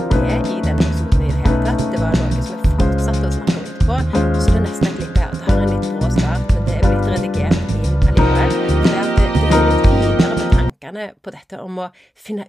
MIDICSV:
0, 0, Header, 1, 6, 480
1, 0, Start_track
1, 0, Tempo, 671141
1, 80, Time_signature, 4, 2, 24, 8
1, 7650, End_track
2, 0, Start_track
2, 0, Title_t, "String section"
2, 0, Program_c, 0, 48
2, 5841, Note_on_c, 0, 58, 72
2, 5841, Note_on_c, 0, 67, 76
2, 5841, Note_on_c, 0, 75, 84
2, 7650, Note_off_c, 0, 58, 0
2, 7650, Note_off_c, 0, 67, 0
2, 7650, Note_off_c, 0, 75, 0
2, 7650, End_track
3, 0, Start_track
3, 0, Title_t, "Grand piano"
3, 0, Program_c, 1, 0
3, 0, Control_c, 1, 64, 127
3, 0, Note_on_c, 1, 53, 72
3, 0, Note_on_c, 1, 60, 47
3, 0, Note_on_c, 1, 62, 65
3, 0, Note_on_c, 1, 63, 67
3, 0, Note_on_c, 1, 65, 57
3, 0, Note_on_c, 1, 67, 44
3, 0, Note_on_c, 1, 70, 67
3, 0, Note_on_c, 1, 72, 53
3, 73, Note_on_c, 1, 57, 70
3, 76, Note_on_c, 1, 61, 66
3, 83, Note_off_c, 1, 63, 0
3, 83, Note_on_c, 1, 63, 65
3, 87, Note_on_c, 1, 71, 79
3, 89, Control_c, 1, 64, 0
3, 90, Note_off_c, 1, 67, 0
3, 90, Note_off_c, 1, 72, 0
3, 92, Note_off_c, 1, 53, 0
3, 93, Note_off_c, 1, 62, 0
3, 96, Note_off_c, 1, 70, 0
3, 201, Note_off_c, 1, 65, 0
3, 205, Note_off_c, 1, 60, 0
3, 216, Control_c, 1, 64, 127
3, 666, Note_off_c, 1, 57, 0
3, 667, Note_off_c, 1, 61, 0
3, 671, Note_off_c, 1, 63, 0
3, 673, Note_off_c, 1, 71, 0
3, 1036, Note_on_c, 1, 57, 75
3, 1039, Note_on_c, 1, 61, 62
3, 1046, Note_on_c, 1, 63, 65
3, 1049, Note_on_c, 1, 71, 78
3, 1628, Note_off_c, 1, 57, 0
3, 1629, Note_off_c, 1, 61, 0
3, 1633, Note_off_c, 1, 63, 0
3, 1634, Note_off_c, 1, 71, 0
3, 1991, Note_on_c, 1, 56, 68
3, 1995, Note_on_c, 1, 61, 62
3, 2002, Note_on_c, 1, 65, 66
3, 2005, Note_on_c, 1, 72, 76
3, 2012, Control_c, 1, 64, 0
3, 2151, Control_c, 1, 64, 127
3, 2586, Note_off_c, 1, 56, 0
3, 2588, Note_off_c, 1, 61, 0
3, 2591, Note_off_c, 1, 65, 0
3, 2593, Note_off_c, 1, 72, 0
3, 2954, Note_on_c, 1, 56, 77
3, 2961, Note_on_c, 1, 61, 68
3, 2965, Note_on_c, 1, 65, 67
3, 2969, Note_on_c, 1, 72, 74
3, 3547, Note_off_c, 1, 56, 0
3, 3551, Note_off_c, 1, 61, 0
3, 3553, Note_off_c, 1, 65, 0
3, 3555, Note_off_c, 1, 72, 0
3, 3911, Note_on_c, 1, 55, 74
3, 3918, Note_on_c, 1, 62, 65
3, 3923, Note_on_c, 1, 65, 61
3, 3927, Note_on_c, 1, 71, 70
3, 3931, Control_c, 1, 64, 0
3, 4062, Control_c, 1, 64, 127
3, 4506, Note_off_c, 1, 55, 0
3, 4509, Note_off_c, 1, 62, 0
3, 4512, Note_off_c, 1, 65, 0
3, 4514, Note_off_c, 1, 71, 0
3, 4877, Note_on_c, 1, 55, 72
3, 4884, Note_on_c, 1, 62, 62
3, 4890, Note_on_c, 1, 65, 67
3, 4893, Note_on_c, 1, 71, 71
3, 5469, Note_off_c, 1, 55, 0
3, 5472, Note_off_c, 1, 62, 0
3, 5475, Note_off_c, 1, 65, 0
3, 5477, Note_off_c, 1, 71, 0
3, 5842, Note_on_c, 1, 53, 73
3, 5847, Note_on_c, 1, 60, 68
3, 5851, Note_on_c, 1, 63, 75
3, 5853, Control_c, 1, 64, 0
3, 5855, Note_on_c, 1, 70, 86
3, 5981, Control_c, 1, 64, 127
3, 6431, Note_off_c, 1, 53, 0
3, 6434, Note_off_c, 1, 60, 0
3, 6436, Note_off_c, 1, 63, 0
3, 6438, Note_off_c, 1, 70, 0
3, 6795, Note_on_c, 1, 53, 76
3, 6800, Note_on_c, 1, 60, 64
3, 6805, Note_on_c, 1, 63, 77
3, 6809, Note_on_c, 1, 70, 91
3, 7387, Note_off_c, 1, 53, 0
3, 7390, Note_off_c, 1, 60, 0
3, 7392, Note_off_c, 1, 63, 0
3, 7394, Note_off_c, 1, 70, 0
3, 7650, End_track
4, 0, Start_track
4, 0, Title_t, "Fingered electric bass"
4, 0, Program_c, 2, 33
4, 83, Note_on_c, 2, 35, 93
4, 277, Note_off_c, 2, 35, 0
4, 453, Note_on_c, 2, 39, 74
4, 738, Note_off_c, 2, 39, 0
4, 804, Note_on_c, 2, 37, 73
4, 998, Note_off_c, 2, 37, 0
4, 1043, Note_on_c, 2, 35, 89
4, 1238, Note_off_c, 2, 35, 0
4, 1414, Note_on_c, 2, 33, 78
4, 1502, Note_off_c, 2, 33, 0
4, 1529, Note_on_c, 2, 35, 80
4, 1721, Note_off_c, 2, 35, 0
4, 1896, Note_on_c, 2, 38, 74
4, 1984, Note_off_c, 2, 38, 0
4, 2007, Note_on_c, 2, 37, 91
4, 2396, Note_off_c, 2, 37, 0
4, 2725, Note_on_c, 2, 39, 75
4, 2919, Note_off_c, 2, 39, 0
4, 2973, Note_on_c, 2, 39, 88
4, 3164, Note_off_c, 2, 39, 0
4, 3208, Note_on_c, 2, 41, 66
4, 3311, Note_off_c, 2, 41, 0
4, 3929, Note_on_c, 2, 31, 99
4, 4122, Note_off_c, 2, 31, 0
4, 4298, Note_on_c, 2, 35, 77
4, 4581, Note_off_c, 2, 35, 0
4, 4647, Note_on_c, 2, 32, 88
4, 4841, Note_off_c, 2, 32, 0
4, 4887, Note_on_c, 2, 31, 87
4, 5081, Note_off_c, 2, 31, 0
4, 5257, Note_on_c, 2, 29, 68
4, 5450, Note_off_c, 2, 29, 0
4, 5497, Note_on_c, 2, 32, 87
4, 5585, Note_off_c, 2, 32, 0
4, 5607, Note_on_c, 2, 37, 69
4, 5801, Note_off_c, 2, 37, 0
4, 5846, Note_on_c, 2, 36, 109
4, 6040, Note_off_c, 2, 36, 0
4, 6214, Note_on_c, 2, 38, 82
4, 6304, Note_off_c, 2, 38, 0
4, 6689, Note_on_c, 2, 38, 90
4, 6975, Note_off_c, 2, 38, 0
4, 7043, Note_on_c, 2, 31, 80
4, 7238, Note_off_c, 2, 31, 0
4, 7528, Note_on_c, 2, 35, 74
4, 7650, Note_off_c, 2, 35, 0
4, 7650, End_track
5, 0, Start_track
5, 0, Title_t, "Muted fingered electric bass strokes"
5, 5125, Note_on_c, 9, 29, 40
5, 5197, Note_off_c, 9, 29, 0
5, 6564, Note_on_c, 9, 29, 49
5, 6636, Note_off_c, 9, 29, 0
5, 7650, End_track
6, 0, Start_track
6, 0, Title_t, "Drums"
6, 79, Note_on_c, 9, 62, 43
6, 80, Note_on_c, 9, 42, 84
6, 82, Note_on_c, 9, 36, 107
6, 150, Note_off_c, 9, 62, 0
6, 152, Note_off_c, 9, 42, 0
6, 154, Note_off_c, 9, 36, 0
6, 211, Note_on_c, 9, 42, 42
6, 282, Note_off_c, 9, 42, 0
6, 315, Note_on_c, 9, 62, 36
6, 323, Note_on_c, 9, 42, 74
6, 386, Note_off_c, 9, 62, 0
6, 394, Note_off_c, 9, 42, 0
6, 453, Note_on_c, 9, 42, 50
6, 525, Note_off_c, 9, 42, 0
6, 557, Note_on_c, 9, 63, 58
6, 574, Note_on_c, 9, 38, 103
6, 629, Note_off_c, 9, 63, 0
6, 645, Note_off_c, 9, 38, 0
6, 694, Note_on_c, 9, 42, 44
6, 765, Note_off_c, 9, 42, 0
6, 799, Note_on_c, 9, 42, 63
6, 802, Note_on_c, 9, 36, 83
6, 870, Note_off_c, 9, 42, 0
6, 874, Note_off_c, 9, 36, 0
6, 923, Note_on_c, 9, 64, 54
6, 932, Note_on_c, 9, 42, 44
6, 995, Note_off_c, 9, 64, 0
6, 1003, Note_off_c, 9, 42, 0
6, 1041, Note_on_c, 9, 36, 76
6, 1042, Note_on_c, 9, 42, 79
6, 1043, Note_on_c, 9, 62, 22
6, 1043, Note_on_c, 9, 64, 55
6, 1112, Note_off_c, 9, 36, 0
6, 1113, Note_off_c, 9, 42, 0
6, 1115, Note_off_c, 9, 62, 0
6, 1115, Note_off_c, 9, 64, 0
6, 1181, Note_on_c, 9, 42, 41
6, 1253, Note_off_c, 9, 42, 0
6, 1276, Note_on_c, 9, 42, 62
6, 1283, Note_on_c, 9, 64, 64
6, 1348, Note_off_c, 9, 42, 0
6, 1354, Note_off_c, 9, 64, 0
6, 1404, Note_on_c, 9, 42, 44
6, 1476, Note_off_c, 9, 42, 0
6, 1519, Note_on_c, 9, 63, 60
6, 1529, Note_on_c, 9, 38, 111
6, 1590, Note_off_c, 9, 63, 0
6, 1600, Note_off_c, 9, 38, 0
6, 1654, Note_on_c, 9, 42, 55
6, 1654, Note_on_c, 9, 63, 53
6, 1725, Note_off_c, 9, 42, 0
6, 1725, Note_off_c, 9, 63, 0
6, 1758, Note_on_c, 9, 42, 57
6, 1830, Note_off_c, 9, 42, 0
6, 1890, Note_on_c, 9, 63, 47
6, 1891, Note_on_c, 9, 36, 70
6, 1891, Note_on_c, 9, 42, 39
6, 1961, Note_off_c, 9, 63, 0
6, 1963, Note_off_c, 9, 36, 0
6, 1963, Note_off_c, 9, 42, 0
6, 1999, Note_on_c, 9, 42, 84
6, 2003, Note_on_c, 9, 36, 96
6, 2004, Note_on_c, 9, 62, 41
6, 2071, Note_off_c, 9, 42, 0
6, 2074, Note_off_c, 9, 36, 0
6, 2075, Note_off_c, 9, 62, 0
6, 2134, Note_on_c, 9, 42, 44
6, 2206, Note_off_c, 9, 42, 0
6, 2241, Note_on_c, 9, 62, 37
6, 2243, Note_on_c, 9, 42, 78
6, 2312, Note_off_c, 9, 62, 0
6, 2315, Note_off_c, 9, 42, 0
6, 2372, Note_on_c, 9, 42, 47
6, 2443, Note_off_c, 9, 42, 0
6, 2484, Note_on_c, 9, 63, 64
6, 2492, Note_on_c, 9, 38, 103
6, 2556, Note_off_c, 9, 63, 0
6, 2564, Note_off_c, 9, 38, 0
6, 2614, Note_on_c, 9, 42, 47
6, 2686, Note_off_c, 9, 42, 0
6, 2720, Note_on_c, 9, 42, 67
6, 2724, Note_on_c, 9, 36, 81
6, 2792, Note_off_c, 9, 42, 0
6, 2795, Note_off_c, 9, 36, 0
6, 2849, Note_on_c, 9, 64, 61
6, 2855, Note_on_c, 9, 42, 41
6, 2920, Note_off_c, 9, 64, 0
6, 2927, Note_off_c, 9, 42, 0
6, 2963, Note_on_c, 9, 62, 24
6, 2966, Note_on_c, 9, 42, 82
6, 3035, Note_off_c, 9, 62, 0
6, 3038, Note_off_c, 9, 42, 0
6, 3104, Note_on_c, 9, 42, 38
6, 3176, Note_off_c, 9, 42, 0
6, 3203, Note_on_c, 9, 42, 65
6, 3205, Note_on_c, 9, 36, 83
6, 3274, Note_off_c, 9, 42, 0
6, 3276, Note_off_c, 9, 36, 0
6, 3332, Note_on_c, 9, 42, 45
6, 3404, Note_off_c, 9, 42, 0
6, 3442, Note_on_c, 9, 63, 64
6, 3453, Note_on_c, 9, 38, 115
6, 3514, Note_off_c, 9, 63, 0
6, 3524, Note_off_c, 9, 38, 0
6, 3575, Note_on_c, 9, 63, 59
6, 3579, Note_on_c, 9, 42, 52
6, 3646, Note_off_c, 9, 63, 0
6, 3651, Note_off_c, 9, 42, 0
6, 3687, Note_on_c, 9, 42, 60
6, 3689, Note_on_c, 9, 36, 78
6, 3759, Note_off_c, 9, 42, 0
6, 3760, Note_off_c, 9, 36, 0
6, 3810, Note_on_c, 9, 63, 49
6, 3820, Note_on_c, 9, 42, 44
6, 3882, Note_off_c, 9, 63, 0
6, 3892, Note_off_c, 9, 42, 0
6, 3928, Note_on_c, 9, 36, 98
6, 3928, Note_on_c, 9, 42, 89
6, 3928, Note_on_c, 9, 62, 42
6, 3999, Note_off_c, 9, 36, 0
6, 3999, Note_off_c, 9, 62, 0
6, 4000, Note_off_c, 9, 42, 0
6, 4058, Note_on_c, 9, 42, 43
6, 4130, Note_off_c, 9, 42, 0
6, 4163, Note_on_c, 9, 62, 37
6, 4170, Note_on_c, 9, 42, 78
6, 4235, Note_off_c, 9, 62, 0
6, 4242, Note_off_c, 9, 42, 0
6, 4299, Note_on_c, 9, 42, 45
6, 4371, Note_off_c, 9, 42, 0
6, 4407, Note_on_c, 9, 63, 55
6, 4418, Note_on_c, 9, 38, 97
6, 4478, Note_off_c, 9, 63, 0
6, 4490, Note_off_c, 9, 38, 0
6, 4540, Note_on_c, 9, 42, 47
6, 4612, Note_off_c, 9, 42, 0
6, 4643, Note_on_c, 9, 42, 61
6, 4645, Note_on_c, 9, 36, 74
6, 4715, Note_off_c, 9, 42, 0
6, 4717, Note_off_c, 9, 36, 0
6, 4772, Note_on_c, 9, 64, 62
6, 4778, Note_on_c, 9, 42, 43
6, 4844, Note_off_c, 9, 64, 0
6, 4849, Note_off_c, 9, 42, 0
6, 4884, Note_on_c, 9, 36, 77
6, 4886, Note_on_c, 9, 42, 80
6, 4892, Note_on_c, 9, 62, 23
6, 4892, Note_on_c, 9, 64, 50
6, 4955, Note_off_c, 9, 36, 0
6, 4958, Note_off_c, 9, 42, 0
6, 4964, Note_off_c, 9, 62, 0
6, 4964, Note_off_c, 9, 64, 0
6, 5024, Note_on_c, 9, 42, 35
6, 5096, Note_off_c, 9, 42, 0
6, 5120, Note_on_c, 9, 42, 63
6, 5131, Note_on_c, 9, 64, 54
6, 5192, Note_off_c, 9, 42, 0
6, 5203, Note_off_c, 9, 64, 0
6, 5248, Note_on_c, 9, 42, 43
6, 5320, Note_off_c, 9, 42, 0
6, 5369, Note_on_c, 9, 63, 64
6, 5373, Note_on_c, 9, 38, 118
6, 5440, Note_off_c, 9, 63, 0
6, 5445, Note_off_c, 9, 38, 0
6, 5497, Note_on_c, 9, 42, 59
6, 5501, Note_on_c, 9, 63, 55
6, 5569, Note_off_c, 9, 42, 0
6, 5573, Note_off_c, 9, 63, 0
6, 5607, Note_on_c, 9, 42, 54
6, 5678, Note_off_c, 9, 42, 0
6, 5734, Note_on_c, 9, 36, 65
6, 5738, Note_on_c, 9, 42, 40
6, 5740, Note_on_c, 9, 63, 46
6, 5806, Note_off_c, 9, 36, 0
6, 5810, Note_off_c, 9, 42, 0
6, 5812, Note_off_c, 9, 63, 0
6, 5844, Note_on_c, 9, 36, 108
6, 5844, Note_on_c, 9, 49, 85
6, 5849, Note_on_c, 9, 62, 52
6, 5915, Note_off_c, 9, 49, 0
6, 5916, Note_off_c, 9, 36, 0
6, 5921, Note_off_c, 9, 62, 0
6, 5974, Note_on_c, 9, 42, 49
6, 6045, Note_off_c, 9, 42, 0
6, 6082, Note_on_c, 9, 42, 80
6, 6083, Note_on_c, 9, 62, 41
6, 6153, Note_off_c, 9, 42, 0
6, 6154, Note_off_c, 9, 62, 0
6, 6212, Note_on_c, 9, 42, 54
6, 6284, Note_off_c, 9, 42, 0
6, 6325, Note_on_c, 9, 63, 63
6, 6331, Note_on_c, 9, 38, 113
6, 6397, Note_off_c, 9, 63, 0
6, 6403, Note_off_c, 9, 38, 0
6, 6456, Note_on_c, 9, 42, 53
6, 6527, Note_off_c, 9, 42, 0
6, 6560, Note_on_c, 9, 42, 70
6, 6563, Note_on_c, 9, 36, 82
6, 6632, Note_off_c, 9, 42, 0
6, 6634, Note_off_c, 9, 36, 0
6, 6686, Note_on_c, 9, 64, 68
6, 6692, Note_on_c, 9, 42, 46
6, 6758, Note_off_c, 9, 64, 0
6, 6763, Note_off_c, 9, 42, 0
6, 6803, Note_on_c, 9, 42, 96
6, 6809, Note_on_c, 9, 62, 27
6, 6875, Note_off_c, 9, 42, 0
6, 6881, Note_off_c, 9, 62, 0
6, 6940, Note_on_c, 9, 42, 43
6, 7011, Note_off_c, 9, 42, 0
6, 7036, Note_on_c, 9, 42, 70
6, 7041, Note_on_c, 9, 36, 92
6, 7107, Note_off_c, 9, 42, 0
6, 7112, Note_off_c, 9, 36, 0
6, 7167, Note_on_c, 9, 42, 45
6, 7238, Note_off_c, 9, 42, 0
6, 7286, Note_on_c, 9, 63, 66
6, 7292, Note_on_c, 9, 38, 127
6, 7358, Note_off_c, 9, 63, 0
6, 7363, Note_off_c, 9, 38, 0
6, 7414, Note_on_c, 9, 63, 63
6, 7418, Note_on_c, 9, 42, 65
6, 7426, Note_on_c, 9, 38, 39
6, 7486, Note_off_c, 9, 63, 0
6, 7490, Note_off_c, 9, 42, 0
6, 7497, Note_off_c, 9, 38, 0
6, 7525, Note_on_c, 9, 36, 89
6, 7527, Note_on_c, 9, 42, 60
6, 7597, Note_off_c, 9, 36, 0
6, 7598, Note_off_c, 9, 42, 0
6, 7650, End_track
0, 0, End_of_file